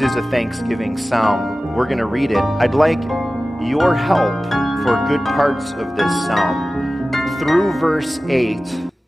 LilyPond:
\new Staff \with { instrumentName = "Grand piano" } { \time 3/4 \key ees \lydian \tempo 4 = 81 << { <g'' c''' ees''' g'''>4. <f'' bes'' d''' f'''>4. | <d'' g'' bes'' d'''>4 <c'' f'' aes'' c'''>4 <f'' bes'' d''' f'''>8 <g'' c''' ees''' g'''>8 | <aes'' des''' f''' aes'''>8 <f'' bes'' des''' f'''>8 <g'' c''' ees''' g'''>4 <aes'' des''' f''' aes'''>8 <bes'' ees''' g''' bes'''>8~ | <bes'' ees''' g''' bes'''>8 <c''' f''' a''' c''''>8 <bes'' ees''' g''' bes'''>4 r4 | } \\ { \tuplet 3/2 { bes,,8 f,8 bes8 c'8 bes8 d'8 ees,8 g8 <d' bes'>8 } | \tuplet 3/2 { aes,,8 ees,8 bes8 c'8 bes8 ees'8 bes,,8 f8 <d' bes'>8 } | \tuplet 3/2 { des,8 aes,8 c'8 des'8 c'8 f'8 f8 f'8 c'8 } | \tuplet 3/2 { des,8 c8 c'8 d'8 c'8 ees'8 f8 ees'8 c'8 } | } >> }